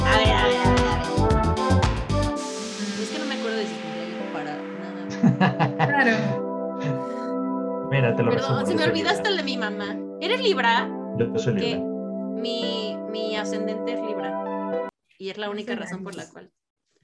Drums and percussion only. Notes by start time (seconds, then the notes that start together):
0.12 closed hi-hat, shaker
0.25 kick, shaker
0.38 closed hi-hat, shaker
0.51 open hi-hat, shaker
0.65 closed hi-hat, shaker
0.77 kick, snare, clap, shaker
0.91 closed hi-hat, shaker
1.04 open hi-hat, shaker
1.17 closed hi-hat, shaker
1.30 kick, shaker
1.43 closed hi-hat, shaker
1.57 open hi-hat, shaker
1.70 closed hi-hat, shaker
1.83 kick, snare, clap, shaker
1.96 closed hi-hat, shaker
2.10 open hi-hat, shaker
2.23 closed hi-hat, shaker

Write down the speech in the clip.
A ver, a ver, a ver, a ver. No, nadie, qué bueno. Mm, No es que no me acuerdo de sus cumpleaños para nada. Claro. Mira, te lo Perdón, resumo. se me olvidaste Libra. el de mi mamá. ¿Eres Libra? Yo soy Que Libra. mi, mi ascendente es Libra. Y es la única razón por la cual.